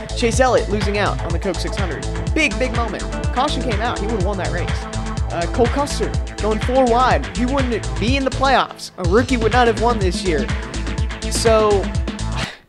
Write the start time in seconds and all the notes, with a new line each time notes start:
Already playing: A4 E5 A5
0.09 A1 A2, open hi-hat, tambourine
0.22 C3, snare, closed hi-hat
0.33 A2, kick, closed hi-hat, tambourine
0.46 A2, closed hi-hat
0.58 A1 A3, open hi-hat, tambourine
0.70 A2, snare, closed hi-hat
0.81 A3, kick, snare, clap, closed hi-hat, tambourine
0.95 A2, closed hi-hat
1.06 A1 C3, snare, open hi-hat, tambourine
1.19 A2, closed hi-hat
1.30 G2 E3 A3 E4, kick, cross-stick, closed hi-hat, tambourine, shaker
1.42 A3 G5, snare, closed hi-hat, shaker
1.54 A1 A2, open hi-hat, tambourine, shaker
1.67 A3, cross-stick, closed hi-hat, shaker
1.78 A2, kick, snare, clap, closed hi-hat, tambourine, shaker
1.91 C3, closed hi-hat, shaker
2.03 A1 A2, cross-stick, open hi-hat, tambourine, shaker
2.15 G2, cross-stick, closed hi-hat, shaker
2.27 A3, kick, closed hi-hat, tambourine, shaker
2.40 A2, closed hi-hat, shaker
2.51 A1 A3, cross-stick, open hi-hat, tambourine, shaker
2.64 A2, snare, closed hi-hat, shaker
2.75 C3, kick, snare, clap, closed hi-hat, tambourine, shaker
2.88 A2, cross-stick, closed hi-hat, shaker
2.99 G1 G2, open hi-hat, tambourine, shaker
3.12 A3 D4, closed hi-hat, shaker
3.24 A2 D4, kick, cross-stick, closed hi-hat, tambourine, shaker
3.36 A3, clap, closed hi-hat, shaker
3.48 A1 A2, open hi-hat, tambourine, shaker
3.61 C3, cross-stick, closed hi-hat, shaker
3.71 A2, kick, snare, clap, closed hi-hat, tambourine, shaker
3.85 G2, closed hi-hat, shaker
3.96 A1 A3, cross-stick, open hi-hat, tambourine, shaker
4.09 A2, cross-stick, snare, closed hi-hat, shaker
4.20 A3, kick, closed hi-hat, tambourine, shaker
4.33 A2, closed hi-hat, shaker
4.45 A1 C3, cross-stick, open hi-hat, tambourine, shaker
4.58 A2, snare, closed hi-hat, shaker
4.68 G2, kick, snare, clap, closed hi-hat, tambourine, shaker
4.82 A3, cross-stick, closed hi-hat, shaker
4.93 G1 A2, cross-stick, snare, open hi-hat, tambourine, shaker
5.06 A3, closed hi-hat, shaker
5.17 A2, kick, cross-stick, closed hi-hat, tambourine, shaker
5.30 C3, snare, closed hi-hat, shaker
5.41 A1 A2, open hi-hat, tambourine, shaker
5.54 G2, cross-stick, closed hi-hat, shaker
5.65 A3, kick, snare, clap, closed hi-hat, tambourine, shaker
5.79 A2, closed hi-hat, shaker
5.90 A1 A3, cross-stick, open hi-hat, tambourine, shaker
6.03 A2, cross-stick, closed hi-hat, shaker
6.14 C3, kick, closed hi-hat, tambourine, shaker
6.27 A2, closed hi-hat, shaker
6.38 A1 G2, cross-stick, open hi-hat, tambourine, shaker
6.51 A3, snare, closed hi-hat, shaker
6.62 A2, kick, snare, clap, closed hi-hat, tambourine, shaker
6.75 A3, cross-stick, closed hi-hat, shaker
6.87 G1 A2, open hi-hat, tambourine, shaker
7.00 C3, closed hi-hat, shaker
7.11 A2, kick, cross-stick, closed hi-hat, tambourine, shaker
7.23 G2, clap, closed hi-hat, shaker
7.35 A1 A3, open hi-hat, tambourine, shaker
7.48 A2, cross-stick, closed hi-hat, shaker
7.59 A3, kick, snare, clap, closed hi-hat, tambourine, shaker
7.72 A2, closed hi-hat, shaker
7.83 A1 C3, cross-stick, open hi-hat, tambourine, shaker
7.96 A2, cross-stick, snare, closed hi-hat, shaker
8.08 G2, kick, closed hi-hat, tambourine, shaker
8.20 A3, closed hi-hat, shaker
8.32 G1 A2, cross-stick, snare, open hi-hat, tambourine, shaker
8.45 A3, closed hi-hat, shaker
9.04 A2 E3 A3 E4, kick, cross-stick, closed hi-hat, crash, tambourine, shaker
9.17 G2, snare, closed hi-hat, shaker
9.29 A1 A3, open hi-hat, tambourine, shaker
9.41 A2, cross-stick, snare, closed hi-hat, shaker
9.52 A3, kick, snare, clap, closed hi-hat, tambourine, shaker
9.66 A2, snare, closed hi-hat, shaker
9.77 A1 C3 A5, cross-stick, snare, open hi-hat, tambourine, shaker
9.90 A2, cross-stick, closed hi-hat, low conga, shaker
10.01 G2, kick, closed hi-hat, tambourine, shaker
10.14 A3, closed hi-hat, low conga, shaker
10.25 A1 A2, cross-stick, open hi-hat, tambourine, shaker
10.38 A3, snare, closed hi-hat, low conga, shaker
10.49 A2, kick, snare, clap, closed hi-hat, tambourine, low conga, shaker
10.62 C3, cross-stick, closed hi-hat, shaker
10.74 A1 A2, snare, open hi-hat, tambourine, shaker
10.87 G2, snare, closed hi-hat, shaker
10.98 A3, kick, cross-stick, closed hi-hat, tambourine, shaker
11.10 A2, clap, closed hi-hat, shaker
11.22 A1 A3, open hi-hat, tambourine, shaker
11.35 A2, cross-stick, snare, closed hi-hat, shaker
11.46 C3, kick, snare, clap, closed hi-hat, tambourine, shaker
11.59 A2, snare, closed hi-hat, shaker
11.70 A1 G2, cross-stick, snare, open hi-hat, tambourine, shaker
11.83 A3, cross-stick, snare, closed hi-hat, low conga, shaker
11.95 A2, kick, closed hi-hat, tambourine, shaker
12.08 A3, snare, closed hi-hat, low conga, shaker
12.19 A1 A2, cross-stick, open hi-hat, tambourine, shaker
12.32 C3, snare, closed hi-hat, shaker